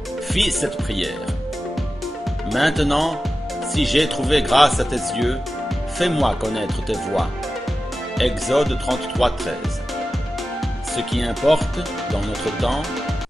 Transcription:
Already playing: F3 A3 C4 A4
0.05 C4 F4 A4 C5, open hi-hat
0.18 A4
0.30 kick, snare
0.42 F4, cross-stick
0.54 C4 F4 A4 D5, open hi-hat
0.67 cross-stick
0.79 F4, kick, snare
0.92 F4
1.04 C4 F4 C5, open hi-hat
1.16 A4
1.28 A4, kick, snare
1.52 D4 F4 D5 F5, open hi-hat
1.65 F4
1.77 A#3 D4 F4 A#4 D5, kick, snare
2.02 D4 F4 A#4 F5, open hi-hat
2.15 A4
2.27 kick, snare
2.39 F4, cross-stick
2.51 D4 F4 A#4 G5, open hi-hat
2.64 cross-stick
2.76 C5, kick, snare
2.88 C5
3.00 D4 F4 C5 F5, open hi-hat
3.13 A4
3.25 F5, kick, snare
3.49 C4 D4 F4 A4 C5 F5, open hi-hat
3.62 A#4
3.74 A2 C4 F4 A4 D5, kick, snare
3.99 C4 D4 F4 A4 C5 D5 F5, open hi-hat
4.11 A4
4.23 kick, snare
4.36 F4, cross-stick
4.48 C4 D4 F4 A4 D5 G5, open hi-hat
4.61 cross-stick
4.73 F4, kick, snare
4.85 F4
4.97 C4 D4 F4 A4 E5 F5, open hi-hat
5.10 A4
5.22 A4, kick, snare
5.46 A#3 D4 F4 G4 F5, open hi-hat
5.59 F4
5.71 A#3 F4 G4 D5, kick, snare
5.95 A#3 D4 F4 G4 D5 F5, open hi-hat
6.08 A4
6.20 kick, snare
6.32 F4, cross-stick
6.45 A#3 D4 F4 G4 D5 A5, open hi-hat
6.57 cross-stick
6.69 C5, kick, snare
6.82 C5
6.94 A#3 D4 F4 G4 F5 G5, open hi-hat
7.06 A4
7.19 F5, kick, snare
7.31 A#3 D4 F4 G4 C5
7.43 A#3 D4 F4 G4 C5 E5 F5, open hi-hat
7.56 A#4
7.67 A3 C4 F4 A4 C5, kick, snare, riser
7.92 C4 F4 A4 C5 E5, snare, open hi-hat
8.05 A4
8.17 kick, snare
8.29 F4
8.41 C4 F4 A4 F5, snare, open hi-hat
8.66 F4, kick, snare
8.91 C4 F4 A4 C5 E5, snare, open hi-hat
9.03 A4
9.15 kick, snare
9.28 F4
9.40 C4 F4 A4 F5, snare, open hi-hat
9.64 A#3 D4 F4 A#4 D5, kick, snare
9.89 C4 F4 A4 C5 F5, snare, open hi-hat
10.01 A4
10.14 kick, snare
10.26 F4
10.38 C4 F4 A4 G5, snare, open hi-hat
10.63 F4, kick, snare
10.87 C4 F4 A4 C5 F5, snare, open hi-hat
11.00 A4
11.12 kick, snare
11.24 F4
11.36 C4 F4 A4 F5, snare, open hi-hat
11.61 A2 F3 C4 F4 A4 D5, kick, snare
11.73 snare
11.86 C4 F4 A4 C5 F5, snare, open hi-hat
11.98 A4, snare
12.10 F4, kick, snare
12.23 snare
12.35 C4 F4 A4 C5 G5, snare, open hi-hat
12.47 A4, snare
12.59 F4, kick, snare
12.72 snare
12.84 C4 F4 A4 C5 F5, snare, open hi-hat
12.97 A4, snare
13.09 F4, kick, snare
13.21 snare

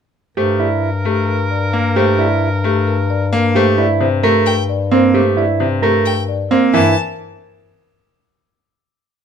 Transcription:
0.37 G2 A3 G4 A#4 C5
0.60 E4 D5
1.05 A3 G4
1.28 A#4
1.51 D5
1.73 A#3
1.96 A3 G4 C5
2.19 E4 D5
2.64 A3 G4
2.87 A#4
3.10 D5
3.33 A#3
3.55 A3 G4 C5
3.78 E4 D5
4.01 C3 C5
4.23 A3 G4 A#4
4.46 A#4 G5
4.69 D5
4.91 A#3 C4 C5
5.14 A3 G4 C5
5.37 E4 D5
5.60 C3 C5
5.82 A3 G4 A#4
6.06 A#4 G5
6.29 D5
6.51 A#3 C4 C5
6.73 G2 E3 E4 A#4 A5

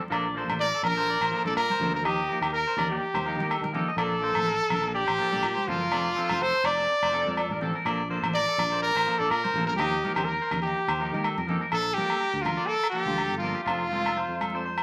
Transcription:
0.02 muted clean electric guitar stroke
0.10 A#1 F3 A#3 D4 A4 D5, low agogo
0.34 F3 A#3 D4 A4 C5
0.48 A1 A#3 D4 A4, low conga, low agogo
0.60 A#4 D5
0.74 A4
0.83 A#1 A#4, low conga, low agogo
0.95 A#3 D4 A4 C5
1.10 D5
1.21 A1 C5, low agogo
1.31 F3 A#3 D4 A4
1.44 A#1 A#3 D4 A4 D5, high conga
1.56 A#2 A#4, low agogo
1.70 C5, high conga
1.80 D2 F3 A#3 D4 A4, low conga
1.95 A#4
2.05 D#2 F3 D#4 G4 D#5, muted clean electric guitar stroke, low agogo
2.29 F3 A#3 D#4 G4 A#4
2.41 D#2 A#3 D#4 G4, low agogo
2.53 A#4
2.67 C5
2.77 D#2 D5, low conga, low agogo
2.89 A#3 D#4 G4
3.14 D#2 C5, high conga, low agogo
3.25 F3 A#3 D#4 G4 A#4
3.37 D#3 D#4 G4 A#4, high conga
3.42 A#3
3.50 A4, low agogo
3.61 D#3 A#4, high conga
3.73 F3 A#3 D#4 G4 A4, low conga
3.88 D#5
3.97 A#1 F3 A#3 D4 A4 D5, low agogo
4.20 F3 A#3 D4 A4 C5
4.35 A1 A#3 A4, muted clean electric guitar stroke, low conga, low agogo
4.47 A#4
4.59 A4
4.70 A#1 A#4, low conga, low agogo
4.83 A#3 D4 A4, muted clean electric guitar stroke
4.94 G4 D5
5.07 A1 C5, low agogo
5.18 F3 A#3 D4 A4
5.31 A#1 A#3 D4 A4 D5, high conga
5.43 A#2, low agogo
5.55 C5, high conga
5.67 F#1 F3 A#3 D4 F4 A4, low conga
5.80 A#4
5.92 F1 F3 C4 D4 A4 D5, low agogo
6.16 F3 C4 D4 A4
6.29 F1 C4 A4 C5, low conga, low agogo
6.42 A4 C5
6.54 C5
6.64 F1 D5, low agogo
6.77 C4 D4 A4
7.02 F1 C5, low agogo
7.11 F3 C4 D4 A4
7.25 F2 C4 D4 A4 A#4, high conga
7.37 A4, low agogo
7.49 A1 A#4, high conga
7.60 F3 C4 D4 A4, low conga
7.75 A#4
7.85 A#1 F3 A#3 D4 A4 D5, low agogo
8.10 F3 A#3 D4 A4 C5
8.22 A1 A#3 D4 A4, low conga, low agogo
8.35 A#4 D5
8.48 A4
8.58 A#1, low conga, low agogo
8.70 A#3 D4 A4 C5
8.82 A#4 D5
8.95 A1 C5, low agogo
9.06 F3 A#3 D4 A4
9.19 A#1 A#3 D4 A4 D5
9.30 A#2 A#4, low agogo
9.44 C5, high conga
9.54 A1 A#3, low conga
9.58 A4
9.67 A#4
9.76 D#2 F3 A#3 D#4 G4 D#5, low agogo
10.03 F3 A#3 D#4 G4 A#4, high conga
10.14 D#2 D#4 G4 C5, low conga, low agogo
10.20 A#3
10.25 A#4
10.42 C5
10.51 D#2, muted clean electric guitar stroke, low conga, low agogo
10.62 D#4 G4
10.67 A#3
10.88 D#2 C5, low agogo
11.00 F3 D#4 G4 A#4
11.12 D#3 A#3 D#4 G4 A#4, high conga
11.24 A4, low agogo
11.37 F2 A#4, high conga
11.47 F3 A#3 D#4 G4 A4, low conga
11.61 A#4
11.71 A#1 F3 D4 A4, muted clean electric guitar stroke, low agogo
11.94 F3 G4 A#4
11.98 A#3 D4 A4, high conga
12.10 A#3 D4 A4, low agogo
12.20 A#4
12.34 D2
12.42 F4 A#4, high conga, low conga
12.46 low agogo
12.57 A#3 D4 A4 D5
12.66 A4 A#4
12.84 low agogo
12.90 F3 G4 A4
12.94 A#3 D4 A4
13.06 D2 A#3 F4 A4, high conga, low conga
13.16 A4, low agogo
13.30 G1
13.37 F3 F4 A#4
13.42 A#3 D4 A4
13.55 G4
13.64 F1 F3 C4 D4 F4, low agogo
13.69 A4
13.90 F3 C4 F4 A4, high conga
14.04 C4 D4 A4, low agogo
14.17 C5
14.28 F2
14.41 A4, high conga, low agogo
14.53 C4 D4 A4 C5
14.66 C5
14.78 low agogo

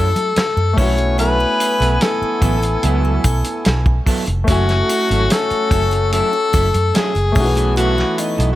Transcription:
Already playing: F#2 A3 C#4 E4 F#4 A4 G#5
0.15 F#3, muted clean electric guitar stroke, closed hi-hat, muted triangle
0.36 muted clean electric guitar stroke, muted fingered electric bass stroke, snare, closed hi-hat, muted triangle
0.56 F#2, muted clean electric guitar stroke, muted triangle
0.73 F#3 A3 B3 C#4 E4
0.77 B1 B3 E4 A4 C#5 G#5, kick, open hi-hat, triangle
0.81 F#4
0.97 muted clean electric guitar stroke, closed hi-hat, muted triangle
1.17 F#3 B3 E4 A4 B4, closed hi-hat, muted triangle
1.38 muted clean electric guitar stroke, muted triangle
1.59 muted clean electric guitar stroke, closed hi-hat, triangle
1.80 B1 F#3 B3 E4 A4, closed hi-hat, muted triangle
2.01 A4, muted clean electric guitar stroke, snare, closed hi-hat, muted triangle
2.22 muted fingered electric bass stroke, muted triangle
2.42 A1 F#3 B3 E4 A4, kick, closed hi-hat, triangle
2.63 muted clean electric guitar stroke, closed hi-hat, muted triangle
2.82 C#2 F#3 B3 E4 A4, closed hi-hat, muted triangle
3.05 muted triangle
3.24 B1, kick, closed hi-hat, triangle
3.44 muted clean electric guitar stroke, closed hi-hat, muted triangle
3.65 B1, muted clean electric guitar stroke, snare, closed hi-hat, muted triangle
3.86 muted clean electric guitar stroke, kick, muted triangle
4.06 F#3 B3 E4 A4, kick, open hi-hat, triangle
4.26 F1, muted clean electric guitar stroke, closed hi-hat, muted triangle
4.44 F#3 A3 C#4 F#4, kick, closed hi-hat, muted triangle
4.48 F#1 C#4 E4 F#4 A4 G#5
4.69 muted clean electric guitar stroke, snare, closed hi-hat, muted triangle
4.89 muted clean electric guitar stroke, closed hi-hat, triangle
5.09 G#1 F#3 C#4 E4 A4, closed hi-hat, muted triangle
5.30 A4, muted clean electric guitar stroke, snare, closed hi-hat, muted triangle
5.50 muted fingered electric bass stroke, closed hi-hat, muted triangle
5.71 F#1 F#3 C#4 E4 A4, kick, closed hi-hat, triangle
5.91 muted clean electric guitar stroke, closed hi-hat, muted triangle
6.12 F#3 C#4 E4 A4, closed hi-hat, muted triangle
6.33 muted clean electric guitar stroke, muted triangle
6.53 F#1 F#3 C#4 E4 A4, kick, closed hi-hat, triangle
6.74 F#2, muted clean electric guitar stroke, closed hi-hat, muted triangle
6.94 F#3 C#4 E4 G#4 A4, muted fingered electric bass stroke, snare, closed hi-hat, muted triangle
7.15 F#1, closed hi-hat, muted triangle
7.32 E3 A3 B3 C#4, muted clean electric guitar stroke, kick, triangle
7.36 B1 D#4 F#4, open hi-hat
7.44 E3
7.55 F#3 B3 E4 A4, closed hi-hat, muted triangle
7.76 F#3 B3 E4 F#4 A4, closed hi-hat, muted triangle
7.97 muted clean electric guitar stroke, snare, muted triangle
8.18 D#4, muted clean electric guitar stroke, closed hi-hat, triangle
8.38 B1 F#3 B3 E4 A4, closed hi-hat, muted triangle

